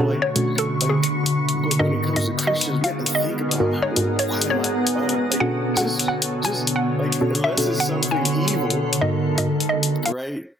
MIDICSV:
0, 0, Header, 1, 6, 480
1, 0, Start_track
1, 0, Tempo, 451128
1, 1911, Time_signature, 4, 2, 24, 8
1, 10775, End_track
2, 0, Start_track
2, 0, Title_t, "Synth pluck"
2, 0, Program_c, 0, 84
2, 233, Note_on_c, 0, 73, 92
2, 438, Note_off_c, 0, 73, 0
2, 623, Note_on_c, 0, 69, 92
2, 805, Note_off_c, 0, 69, 0
2, 952, Note_on_c, 0, 68, 87
2, 1838, Note_off_c, 0, 68, 0
2, 1909, Note_on_c, 0, 75, 91
2, 2115, Note_off_c, 0, 75, 0
2, 2302, Note_on_c, 0, 75, 89
2, 2484, Note_off_c, 0, 75, 0
2, 2631, Note_on_c, 0, 75, 88
2, 2836, Note_off_c, 0, 75, 0
2, 3020, Note_on_c, 0, 77, 89
2, 3203, Note_off_c, 0, 77, 0
2, 3350, Note_on_c, 0, 75, 88
2, 3556, Note_off_c, 0, 75, 0
2, 4070, Note_on_c, 0, 73, 93
2, 4276, Note_off_c, 0, 73, 0
2, 4460, Note_on_c, 0, 73, 87
2, 4644, Note_off_c, 0, 73, 0
2, 4791, Note_on_c, 0, 73, 89
2, 5678, Note_off_c, 0, 73, 0
2, 5750, Note_on_c, 0, 78, 94
2, 5956, Note_off_c, 0, 78, 0
2, 6138, Note_on_c, 0, 78, 90
2, 6323, Note_off_c, 0, 78, 0
2, 6471, Note_on_c, 0, 78, 85
2, 6676, Note_off_c, 0, 78, 0
2, 6859, Note_on_c, 0, 80, 89
2, 7043, Note_off_c, 0, 80, 0
2, 7189, Note_on_c, 0, 78, 90
2, 7395, Note_off_c, 0, 78, 0
2, 7914, Note_on_c, 0, 76, 94
2, 8118, Note_off_c, 0, 76, 0
2, 8299, Note_on_c, 0, 78, 89
2, 8483, Note_off_c, 0, 78, 0
2, 8631, Note_on_c, 0, 80, 92
2, 9518, Note_off_c, 0, 80, 0
2, 9591, Note_on_c, 0, 75, 93
2, 9796, Note_off_c, 0, 75, 0
2, 9981, Note_on_c, 0, 75, 90
2, 10164, Note_off_c, 0, 75, 0
2, 10312, Note_on_c, 0, 75, 87
2, 10517, Note_off_c, 0, 75, 0
2, 10699, Note_on_c, 0, 77, 90
2, 10775, Note_off_c, 0, 77, 0
2, 10775, End_track
3, 0, Start_track
3, 0, Title_t, "Ambient pad"
3, 0, Program_c, 1, 92
3, 0, Note_on_c, 1, 50, 79
3, 0, Note_on_c, 1, 83, 77
3, 0, Note_on_c, 1, 85, 81
3, 1910, Note_off_c, 1, 50, 0
3, 1910, Note_off_c, 1, 83, 0
3, 1910, Note_on_c, 1, 59, 80
3, 2041, Note_on_c, 1, 68, 91
3, 2516, Note_on_c, 1, 78, 72
3, 3027, Note_on_c, 1, 82, 76
3, 3468, Note_off_c, 1, 85, 0
3, 5749, Note_on_c, 1, 50, 88
3, 5752, Note_off_c, 1, 68, 0
3, 5752, Note_off_c, 1, 82, 0
3, 5927, Note_on_c, 1, 73, 91
3, 6853, Note_off_c, 1, 59, 0
3, 6907, Note_on_c, 1, 69, 85
3, 7310, Note_off_c, 1, 78, 0
3, 9590, Note_off_c, 1, 50, 0
3, 9591, Note_off_c, 1, 69, 0
3, 9593, Note_on_c, 1, 59, 84
3, 9927, Note_on_c, 1, 78, 81
3, 10114, Note_on_c, 1, 68, 94
3, 10207, Note_off_c, 1, 73, 0
3, 10775, Note_off_c, 1, 59, 0
3, 10775, Note_off_c, 1, 68, 0
3, 10775, Note_off_c, 1, 78, 0
3, 10775, End_track
4, 0, Start_track
4, 0, Title_t, "Analog synth pad"
4, 0, Program_c, 2, 89
4, 0, Note_on_c, 2, 47, 76
4, 0, Note_on_c, 2, 50, 71
4, 0, Note_on_c, 2, 57, 71
4, 0, Note_on_c, 2, 66, 71
4, 0, Note_on_c, 2, 85, 84
4, 1873, Note_off_c, 2, 47, 0
4, 1873, Note_off_c, 2, 50, 0
4, 1874, Note_off_c, 2, 57, 0
4, 1893, Note_off_c, 2, 85, 0
4, 1913, Note_on_c, 2, 59, 87
4, 1913, Note_on_c, 2, 63, 70
4, 1914, Note_on_c, 2, 56, 78
4, 1915, Note_on_c, 2, 70, 71
4, 5708, Note_off_c, 2, 66, 0
4, 5714, Note_off_c, 2, 56, 0
4, 5714, Note_off_c, 2, 59, 0
4, 5714, Note_off_c, 2, 63, 0
4, 5715, Note_off_c, 2, 70, 0
4, 5748, Note_on_c, 2, 50, 72
4, 5748, Note_on_c, 2, 66, 70
4, 5748, Note_on_c, 2, 73, 84
4, 5749, Note_on_c, 2, 69, 71
4, 5750, Note_on_c, 2, 47, 78
4, 7651, Note_off_c, 2, 69, 0
4, 7674, Note_on_c, 2, 59, 74
4, 9551, Note_off_c, 2, 50, 0
4, 9551, Note_off_c, 2, 66, 0
4, 9551, Note_off_c, 2, 73, 0
4, 9552, Note_off_c, 2, 47, 0
4, 9592, Note_on_c, 2, 56, 78
4, 9593, Note_on_c, 2, 63, 72
4, 9594, Note_on_c, 2, 66, 72
4, 9594, Note_on_c, 2, 70, 70
4, 10775, Note_off_c, 2, 56, 0
4, 10775, Note_off_c, 2, 59, 0
4, 10775, Note_off_c, 2, 63, 0
4, 10775, Note_off_c, 2, 66, 0
4, 10775, Note_off_c, 2, 70, 0
4, 10775, End_track
5, 0, Start_track
5, 0, Title_t, "Synth stab"
5, 0, Program_c, 3, 62
5, 0, Note_on_c, 3, 47, 90
5, 0, Note_on_c, 3, 61, 85
5, 0, Note_on_c, 3, 62, 83
5, 0, Note_on_c, 3, 66, 84
5, 0, Note_on_c, 3, 69, 100
5, 134, Note_off_c, 3, 69, 0
5, 135, Note_off_c, 3, 47, 0
5, 135, Note_off_c, 3, 61, 0
5, 135, Note_off_c, 3, 62, 0
5, 135, Note_off_c, 3, 66, 0
5, 378, Note_on_c, 3, 57, 90
5, 378, Note_on_c, 3, 61, 78
5, 379, Note_on_c, 3, 47, 84
5, 379, Note_on_c, 3, 62, 75
5, 379, Note_on_c, 3, 66, 79
5, 1888, Note_off_c, 3, 57, 0
5, 1889, Note_off_c, 3, 47, 0
5, 1889, Note_off_c, 3, 61, 0
5, 1889, Note_off_c, 3, 62, 0
5, 1889, Note_off_c, 3, 66, 0
5, 1911, Note_on_c, 3, 59, 65
5, 1911, Note_on_c, 3, 63, 67
5, 1911, Note_on_c, 3, 66, 68
5, 1911, Note_on_c, 3, 70, 82
5, 1912, Note_on_c, 3, 44, 74
5, 2264, Note_off_c, 3, 44, 0
5, 2264, Note_off_c, 3, 59, 0
5, 2264, Note_off_c, 3, 63, 0
5, 2264, Note_off_c, 3, 66, 0
5, 2264, Note_off_c, 3, 70, 0
5, 2299, Note_on_c, 3, 44, 80
5, 2299, Note_on_c, 3, 59, 72
5, 2299, Note_on_c, 3, 63, 70
5, 2299, Note_on_c, 3, 66, 72
5, 2299, Note_on_c, 3, 70, 86
5, 2388, Note_off_c, 3, 44, 0
5, 2388, Note_off_c, 3, 59, 0
5, 2388, Note_off_c, 3, 63, 0
5, 2388, Note_off_c, 3, 66, 0
5, 2388, Note_off_c, 3, 70, 0
5, 3829, Note_on_c, 3, 44, 89
5, 3829, Note_on_c, 3, 59, 82
5, 3829, Note_on_c, 3, 63, 82
5, 3829, Note_on_c, 3, 66, 83
5, 3829, Note_on_c, 3, 70, 99
5, 3974, Note_off_c, 3, 44, 0
5, 3974, Note_off_c, 3, 59, 0
5, 3974, Note_off_c, 3, 63, 0
5, 3974, Note_off_c, 3, 66, 0
5, 3974, Note_off_c, 3, 70, 0
5, 4217, Note_on_c, 3, 44, 83
5, 4217, Note_on_c, 3, 59, 76
5, 4217, Note_on_c, 3, 63, 75
5, 4217, Note_on_c, 3, 66, 77
5, 4217, Note_on_c, 3, 70, 95
5, 5728, Note_off_c, 3, 44, 0
5, 5728, Note_off_c, 3, 59, 0
5, 5728, Note_off_c, 3, 63, 0
5, 5728, Note_off_c, 3, 66, 0
5, 5728, Note_off_c, 3, 70, 0
5, 5749, Note_on_c, 3, 47, 73
5, 5749, Note_on_c, 3, 61, 67
5, 5749, Note_on_c, 3, 62, 66
5, 5749, Note_on_c, 3, 66, 65
5, 5749, Note_on_c, 3, 69, 80
5, 6103, Note_off_c, 3, 47, 0
5, 6103, Note_off_c, 3, 61, 0
5, 6103, Note_off_c, 3, 62, 0
5, 6103, Note_off_c, 3, 66, 0
5, 6103, Note_off_c, 3, 69, 0
5, 6139, Note_on_c, 3, 47, 77
5, 6139, Note_on_c, 3, 61, 72
5, 6139, Note_on_c, 3, 62, 73
5, 6139, Note_on_c, 3, 66, 74
5, 6139, Note_on_c, 3, 69, 87
5, 6228, Note_off_c, 3, 47, 0
5, 6228, Note_off_c, 3, 61, 0
5, 6228, Note_off_c, 3, 62, 0
5, 6228, Note_off_c, 3, 66, 0
5, 6228, Note_off_c, 3, 69, 0
5, 7671, Note_on_c, 3, 61, 82
5, 7671, Note_on_c, 3, 62, 86
5, 7671, Note_on_c, 3, 66, 85
5, 7671, Note_on_c, 3, 69, 103
5, 7672, Note_on_c, 3, 47, 94
5, 7815, Note_off_c, 3, 47, 0
5, 7815, Note_off_c, 3, 61, 0
5, 7815, Note_off_c, 3, 62, 0
5, 7815, Note_off_c, 3, 66, 0
5, 7815, Note_off_c, 3, 69, 0
5, 8060, Note_on_c, 3, 47, 85
5, 8060, Note_on_c, 3, 69, 93
5, 8061, Note_on_c, 3, 61, 76
5, 8061, Note_on_c, 3, 62, 75
5, 8061, Note_on_c, 3, 66, 76
5, 9570, Note_off_c, 3, 47, 0
5, 9570, Note_off_c, 3, 61, 0
5, 9570, Note_off_c, 3, 62, 0
5, 9570, Note_off_c, 3, 66, 0
5, 9570, Note_off_c, 3, 69, 0
5, 9590, Note_on_c, 3, 66, 67
5, 9591, Note_on_c, 3, 44, 73
5, 9591, Note_on_c, 3, 59, 66
5, 9591, Note_on_c, 3, 63, 68
5, 9591, Note_on_c, 3, 70, 82
5, 9944, Note_off_c, 3, 44, 0
5, 9944, Note_off_c, 3, 59, 0
5, 9944, Note_off_c, 3, 63, 0
5, 9944, Note_off_c, 3, 66, 0
5, 9944, Note_off_c, 3, 70, 0
5, 9980, Note_on_c, 3, 66, 71
5, 9981, Note_on_c, 3, 44, 78
5, 9981, Note_on_c, 3, 59, 71
5, 9981, Note_on_c, 3, 63, 72
5, 9981, Note_on_c, 3, 70, 87
5, 10069, Note_off_c, 3, 44, 0
5, 10069, Note_off_c, 3, 59, 0
5, 10069, Note_off_c, 3, 63, 0
5, 10069, Note_off_c, 3, 66, 0
5, 10069, Note_off_c, 3, 70, 0
5, 10775, End_track
6, 0, Start_track
6, 0, Title_t, "Drums"
6, 380, Note_on_c, 9, 42, 57
6, 487, Note_off_c, 9, 42, 0
6, 619, Note_on_c, 9, 42, 45
6, 726, Note_off_c, 9, 42, 0
6, 859, Note_on_c, 9, 42, 57
6, 965, Note_off_c, 9, 42, 0
6, 1101, Note_on_c, 9, 42, 46
6, 1207, Note_off_c, 9, 42, 0
6, 1341, Note_on_c, 9, 42, 58
6, 1448, Note_off_c, 9, 42, 0
6, 1581, Note_on_c, 9, 42, 31
6, 1687, Note_off_c, 9, 42, 0
6, 1821, Note_on_c, 9, 42, 56
6, 1927, Note_off_c, 9, 42, 0
6, 2300, Note_on_c, 9, 42, 59
6, 2407, Note_off_c, 9, 42, 0
6, 2540, Note_on_c, 9, 42, 47
6, 2646, Note_off_c, 9, 42, 0
6, 2780, Note_on_c, 9, 42, 61
6, 2887, Note_off_c, 9, 42, 0
6, 3020, Note_on_c, 9, 42, 47
6, 3126, Note_off_c, 9, 42, 0
6, 3259, Note_on_c, 9, 42, 60
6, 3365, Note_off_c, 9, 42, 0
6, 3738, Note_on_c, 9, 42, 60
6, 3845, Note_off_c, 9, 42, 0
6, 4217, Note_on_c, 9, 42, 64
6, 4324, Note_off_c, 9, 42, 0
6, 4458, Note_on_c, 9, 42, 50
6, 4564, Note_off_c, 9, 42, 0
6, 4697, Note_on_c, 9, 42, 66
6, 4804, Note_off_c, 9, 42, 0
6, 4938, Note_on_c, 9, 42, 47
6, 5044, Note_off_c, 9, 42, 0
6, 5177, Note_on_c, 9, 42, 63
6, 5284, Note_off_c, 9, 42, 0
6, 5416, Note_on_c, 9, 42, 35
6, 5522, Note_off_c, 9, 42, 0
6, 5656, Note_on_c, 9, 42, 61
6, 5763, Note_off_c, 9, 42, 0
6, 6137, Note_on_c, 9, 42, 61
6, 6244, Note_off_c, 9, 42, 0
6, 6378, Note_on_c, 9, 42, 50
6, 6484, Note_off_c, 9, 42, 0
6, 6617, Note_on_c, 9, 42, 64
6, 6724, Note_off_c, 9, 42, 0
6, 6859, Note_on_c, 9, 42, 48
6, 6965, Note_off_c, 9, 42, 0
6, 7100, Note_on_c, 9, 42, 64
6, 7206, Note_off_c, 9, 42, 0
6, 7580, Note_on_c, 9, 42, 64
6, 7686, Note_off_c, 9, 42, 0
6, 7820, Note_on_c, 9, 42, 35
6, 7926, Note_off_c, 9, 42, 0
6, 8060, Note_on_c, 9, 42, 60
6, 8166, Note_off_c, 9, 42, 0
6, 8300, Note_on_c, 9, 42, 51
6, 8406, Note_off_c, 9, 42, 0
6, 8540, Note_on_c, 9, 42, 63
6, 8646, Note_off_c, 9, 42, 0
6, 8781, Note_on_c, 9, 42, 49
6, 8887, Note_off_c, 9, 42, 0
6, 9020, Note_on_c, 9, 42, 62
6, 9126, Note_off_c, 9, 42, 0
6, 9261, Note_on_c, 9, 42, 34
6, 9367, Note_off_c, 9, 42, 0
6, 9499, Note_on_c, 9, 42, 61
6, 9605, Note_off_c, 9, 42, 0
6, 9978, Note_on_c, 9, 42, 61
6, 10085, Note_off_c, 9, 42, 0
6, 10219, Note_on_c, 9, 42, 47
6, 10325, Note_off_c, 9, 42, 0
6, 10459, Note_on_c, 9, 42, 60
6, 10565, Note_off_c, 9, 42, 0
6, 10699, Note_on_c, 9, 42, 47
6, 10775, Note_off_c, 9, 42, 0
6, 10775, End_track
0, 0, End_of_file